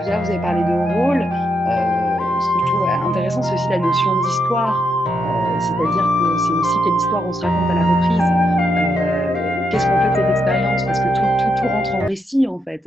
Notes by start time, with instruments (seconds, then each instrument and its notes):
Already playing: harp F4
0.04 harp F2, flute F5
0.45 harp G#3, flute G5
0.86 harp F4, flute G#5
1.30 harp G4, flute G5
1.76 harp C5
2.18 harp G4, flute C6
2.62 harp C3
3.04 harp G#3
3.42 harp F4, flute A#5
3.81 harp G4, flute C6
4.23 harp C5, flute D6
4.64 harp G4, flute C6
5.05 harp A#1, flute A#5
5.45 harp A#3
5.85 harp D4, flute D6
6.24 harp G4
6.63 harp C5, flute C6
7.02 harp G4
7.42 harp F2, flute A#5
7.81 harp A#3
8.19 harp D4, flute G5
8.58 harp G4, flute F5
8.96 harp C5, flute D#5
9.34 harp G4, flute F5
9.73 harp C2, flute G5
10.12 harp A#3, flute D#5
10.50 harp C4, flute F5
10.87 harp G4, flute G5
11.23 harp C5
11.61 harp G4, flute F5
12.00 harp G2, flute D#5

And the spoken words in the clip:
Vous avez parlé de rôle. Euh, ce que je trouve intéressant, c'est aussi la notion d'histoire. Euh, c'est-à-dire que c'est aussi quelle histoire on se raconte à la reprise. Euh, qu'est-ce qu'on fait de cette expérience? Parce que tout, tout, tout, rentre en récit, en fait.